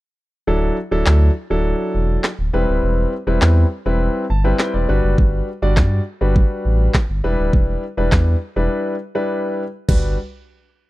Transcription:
0.47 D1 F#3 D4 E4 A4
0.91 D1 F#3 D4 E4 A4
1.06 D2, snare, clap
1.50 D1 F#3 D4 E4 A4
1.94 E1
2.24 snare, clap
2.39 D1
2.53 E1 G3 C4 E4 B4
2.68 D1
2.83 E1
3.27 E1 G3 C4 E4 B4
3.42 E2, snare, clap
3.86 E1 G3 C4 E4 B4
4.30 G1 A5
4.44 G3 C4 E4 B4
4.59 G5, snare, clap
4.74 E1 D5
4.89 G1 G3 D4 F#4 B4
5.03 F#1
5.18 G1, kick
5.62 G1 G3 D4 F#4 D5
5.77 G2, kick, snare, clap
6.21 G1 G3 D4 F#4 B4
6.36 kick
6.65 A1
6.94 kick, snare, clap
7.09 G1
7.24 E1 G3 D4 E4 B4
7.39 D1
7.53 E1, kick
7.97 E1 G3 D4 E4 B4
8.12 E2, kick, snare, clap
8.56 E1 G3 D4 E4 B4
9.15 G3 D4 E4 B4
9.88 G1 G3 D4 F#4 B4, kick, floor tom, crash

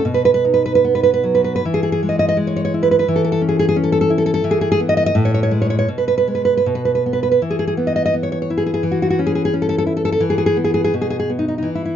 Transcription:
0.05 B2
0.14 B4
0.25 B4
0.34 B4
0.45 D#4
0.54 B4
0.66 B4
0.75 B4
0.85 B3
0.95 B4
1.03 B4
1.14 B4
1.24 F#3
1.35 B4
1.44 B4
1.56 B4
1.65 E3
1.74 G#4
1.83 G#4
1.92 G#4
2.03 G#3
2.09 D#5
2.19 D#5
2.29 D#5
2.37 G#3
2.47 C#5
2.56 C#5
2.65 C#5
2.74 E4
2.83 B4
2.91 B4
2.99 B4
3.08 E3
3.16 A4
3.24 A4
3.32 A4
3.42 C#4
3.49 G#4
3.59 G#4
3.69 G#4
3.76 C#4
3.84 A4
3.92 A4
4.01 A4
4.10 E4
4.18 A4
4.26 A4
4.34 A4
4.44 E3
4.51 G#4
4.61 G#4
4.72 G#4
4.80 B3
4.89 D#5
4.97 D#5
5.06 D#5
5.15 A2
5.25 C#5
5.34 C#5
5.43 C#5
5.51 G#3
5.62 C#5
5.70 C#5
5.79 C#5
5.88 B2
5.98 B4
6.08 B4
6.18 B4
6.28 G#3
6.35 B4
6.45 B4
6.57 B4
6.66 B2
6.75 B4
6.85 B4
6.95 B4
7.06 B3
7.13 B4
7.23 B4
7.32 B4
7.42 E3
7.50 G#4
7.59 G#4
7.67 G#4
7.77 B3
7.87 D#5
7.96 D#5
8.06 D#5
8.14 B3
8.23 C#5
8.32 C#5
8.42 C#5
8.50 E4
8.58 G#4
8.66 G#4
8.74 G#4
8.83 E3
8.91 F#4
9.02 F#4
9.10 F#4
9.19 C#4
9.27 G#4
9.35 G#4
9.45 G#4
9.54 C#4
9.62 A4
9.69 A4
9.78 A4
9.87 E4
9.97 A4
10.05 A4
10.12 A4
10.20 E3
10.30 G#4
10.38 G#4
10.46 G#4
10.57 B3
10.64 G#4
10.74 G#4
10.84 G#4
10.94 B2
11.01 G#4
11.10 G#4
11.20 G#4
11.30 B3
11.39 D#4
11.48 D#4
11.58 D#4
11.63 E3
11.75 E4
11.85 E4

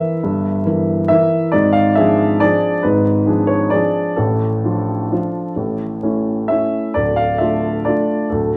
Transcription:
Already playing: E3 E4 A#4 E5
0.23 G1 G2
0.65 E3 E4 A#4
1.08 E3 E4 A#4 E5
1.52 G#1 G#2 D5
1.73 F5
1.95 F3 D4 G#4 E5
2.40 F3 D4 G#4 D5
2.82 G#1 G#2 B4
3.26 F3 D4 G#4
3.47 C#5
3.70 F3 D4 G#4 D5
4.16 A1 A2 A4
4.64 F3 D4 F4
5.11 F3 D4 F4
5.56 A1 A2
6.03 A3 C#4 E4
6.48 A3 C#4 E4 E5
6.94 D1 D2 D5
7.16 F5
7.38 A3 D4 F4 E5
7.85 A3 D4 F4 D5
8.30 D1 D2 A4

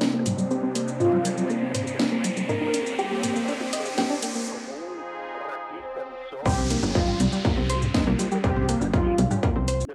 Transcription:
Already playing: C3 C4 D4 D#4, riser
0.01 D#4, snare, shaker
0.13 A#3
0.26 G3, open hi-hat, mid tom, shaker
0.38 G3, shaker
0.51 C4 G4, shaker
0.63 C4
0.75 A#3, open hi-hat, shaker
0.88 shaker
1.00 D#4 F4, mid tom, shaker
1.12 G3
1.25 G3, open hi-hat, shaker
1.37 G3, shaker
1.50 A#3, shaker
1.62 C4
1.74 C5, open hi-hat, mid tom, shaker
1.87 shaker
1.99 D#4, snare, shaker
2.12 A#3
2.24 G3, open hi-hat, shaker
2.37 G3, shaker
2.49 D#2 D#3 C4 D#4 G4 A#4, mid tom, shaker
2.61 D#4
2.74 D4, open hi-hat, shaker
2.86 shaker
2.99 G4, shaker
3.11 A#3
3.23 A#3, open hi-hat, mid tom, shaker
3.36 A#3, shaker
3.48 D4, shaker
3.61 D#4
3.73 D#5, open hi-hat, shaker
3.85 shaker
3.98 G4, snare, mid tom, shaker
4.10 D4
4.22 A#3, open hi-hat, shaker
4.35 A#3, shaker
4.47 F2 F3 D#4 G#4
5.46 swell
6.46 C2 C4 G4 C5, kick, downlifter, shaker
6.58 C4 C5
6.70 A#3 A#4, open hi-hat, shaker
6.83 G1, cross-stick, shaker
6.95 D#4 F4 D#5, kick, shaker
7.08 G3 G4, mid tom
7.20 C2 G3 G4, open hi-hat, shaker
7.32 G3 G4, shaker
7.45 A#3 A#4, kick, cross-stick, shaker
7.57 C2 C4 C5
7.70 C5 C6, open hi-hat, shaker
7.82 mid tom, shaker
7.94 D#4 D#5, kick, snare, shaker
8.07 C2 A#3 A#4, cross-stick
8.19 G3 G4, open hi-hat, shaker
8.32 G3 G4, shaker
8.44 C2 C4 G4 C5, kick, shaker
8.56 C4 C5, mid tom
8.69 A#3 A#4, cross-stick, open hi-hat, shaker
8.81 G1, shaker
8.93 D#4 F4 D#5, kick, shaker
9.06 G3 G4
9.18 C2 G3 G4, open hi-hat, shaker
9.31 G3 G4, cross-stick, mid tom, shaker
9.43 A#3 A#4, kick, shaker
9.56 C2 C4 C5
9.68 C5 C6, open hi-hat, shaker
9.80 shaker

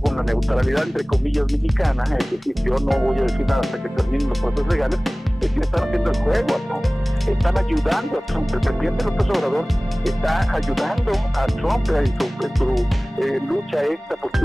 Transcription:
0.04 G1 A#2 D3 F3 A3, kick, closed hi-hat
0.28 closed hi-hat
0.43 closed hi-hat
0.63 kick, closed hi-hat
0.77 snare, closed hi-hat
0.99 closed hi-hat
1.13 G1, kick, closed hi-hat
1.34 closed hi-hat
1.49 closed hi-hat
1.69 kick, closed hi-hat
1.85 kick, snare, closed hi-hat
2.06 closed hi-hat
2.20 snare, closed hi-hat
2.42 closed hi-hat
2.55 E1 A#2 D3 F3 A3, closed hi-hat
2.77 closed hi-hat
2.90 F1 F2 C3 E3 G3 A3 C4 A4 C5 F5, kick, closed hi-hat
3.28 closed hi-hat
3.48 E5, kick, closed hi-hat
3.63 snare, closed hi-hat
3.98 F1, kick, closed hi-hat
4.20 closed hi-hat
4.35 closed hi-hat
4.57 closed hi-hat
4.71 kick, closed hi-hat
4.92 closed hi-hat
5.06 snare, closed hi-hat
5.26 kick
5.41 F#1, snare, closed hi-hat
5.63 closed hi-hat
5.76 G1 A#2 D3 F3 G3 A3 D4 D5 F5 A#5, kick, closed hi-hat
6.14 closed hi-hat
6.33 C5, closed hi-hat
6.49 A#4, snare, closed hi-hat
6.69 A#4
6.84 G1 C5, kick, closed hi-hat
7.06 closed hi-hat
7.21 closed hi-hat
7.41 kick, closed hi-hat
7.55 A#4, kick, closed hi-hat
7.77 closed hi-hat
7.91 snare, closed hi-hat
8.28 C#1 A#2 D3 F3 A3, closed hi-hat
8.49 closed hi-hat
8.63 D1 C3 D3 E3 F3 A3 C5, kick, closed hi-hat
9.00 closed hi-hat
9.20 kick, closed hi-hat
9.34 snare, closed hi-hat
9.70 D1, kick, closed hi-hat
9.91 closed hi-hat
10.06 closed hi-hat
10.28 closed hi-hat
10.42 kick, closed hi-hat
10.63 closed hi-hat
10.77 snare, closed hi-hat
10.98 kick
11.13 F#1, snare, closed hi-hat
11.34 closed hi-hat
11.47 G1 A#2 D3 F3 G3 A3 A#5, kick, closed hi-hat
11.70 closed hi-hat
11.86 closed hi-hat
12.06 kick, closed hi-hat
12.20 snare, closed hi-hat
12.42 closed hi-hat
12.56 G1, kick, closed hi-hat
12.77 closed hi-hat
12.91 kick, snare
14.34 C2 C3 E3 G3 C4 G4 E5 G6, kick, closed hi-hat

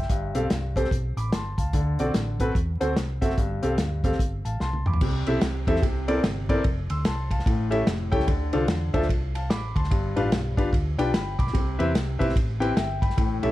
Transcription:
Already playing: E5 G5
0.02 snare
0.09 G1 G2, kick, closed hi-hat
0.35 B1 C4 G4 A4 F5, closed hi-hat
0.50 C2, snare, closed hi-hat
0.76 C4 G4 A4 C5, kick, closed hi-hat
0.84 snare
0.91 B1, kick, closed hi-hat
1.16 A1 B5 D6, closed hi-hat
1.32 G1 A5 C6, snare, closed hi-hat
1.58 C#2 F5 A5, kick, closed hi-hat
1.73 D2 D3, kick, closed hi-hat
1.99 B1 C4 F#4 A4 D5, closed hi-hat
2.14 A1, snare, closed hi-hat
2.40 C4 F#4 A4 B4, kick, closed hi-hat
2.55 E2, kick, closed hi-hat
2.80 D2 C4 F#4 A4 C5, closed hi-hat
2.96 C2, snare, closed hi-hat
3.21 F#1 C4 F#4 A4 E5, kick, closed hi-hat
3.30 snare
3.37 G1 G2, kick, closed hi-hat
3.62 C2 C4 G4 A4 F5, closed hi-hat
3.78 D2, snare, closed hi-hat
4.04 C4 G4 A4 F5, kick, closed hi-hat
4.12 snare
4.19 G1, kick, closed hi-hat
4.45 A1 F5 A5, closed hi-hat
4.60 C2 A5 C6, snare
4.73 high tom
4.86 E2 B5 D6, mid tom
4.93 floor tom
5.01 C2 C3, kick, crash
5.27 B1 C4 E4 G4 A4 E5, ride
5.41 C2, snare, ride
5.67 E2 C4 E4 G4 A4 E5, kick, ride
5.76 snare
5.82 C2 C3, kick, ride
6.08 C4 E4 A4 A#4 D5, ride
6.24 G1, snare, ride
6.49 C4 E4 A4 A#4 D5, kick, ride
6.64 F1, kick, ride
6.90 D2 C6 E6, ride
7.05 A5 C6, snare, ride
7.31 F5 A5, kick, ride
7.39 snare
7.46 A1 A2, kick, ride
7.70 C#4 E4 G4 A4 E5, ride
7.87 F1, snare, ride
8.11 C#2 C#4 E4 G4 A4 G5, kick, ride
8.20 snare
8.27 D2 D3, kick, ride
8.53 C2 D4 F4 A4 C5 F5, ride
8.68 E2, snare, ride
8.94 D2 D4 F4 A4 C5 E5, kick, ride
9.02 snare
9.09 C2, kick, ride
9.35 F5 A5, ride
9.50 A1 B5 D6, snare, ride
9.75 D2 A5 C6, kick, ride
9.84 snare
9.91 G1 G2, kick, ride
10.16 A1 D4 F4 G4 B4 F5, ride
10.32 B1, snare, ride
10.57 G1 D4 F4 G4 B4 F5, kick, ride
10.72 D2, kick, ride
10.98 B1 D4 F4 G4 B4 G5, ride
11.14 B5, snare, ride
11.39 B1 B5 D6, kick, ride
11.47 snare
11.53 C2 C3, kick, ride
11.79 E2 C4 E4 G4 B4 E5, ride
11.95 C2, snare, ride
12.19 B1 C4 E4 G4 B4 E5, kick, ride
12.29 snare
12.36 A1, kick, ride
12.60 C4 E4 G4 B4 G5, ride
12.77 G1 E5, snare, ride
13.02 G5 B5, kick, ride
13.10 snare
13.17 A1 A2, kick, ride
13.43 B1 C#4 E4 G4 A4 E5, ride

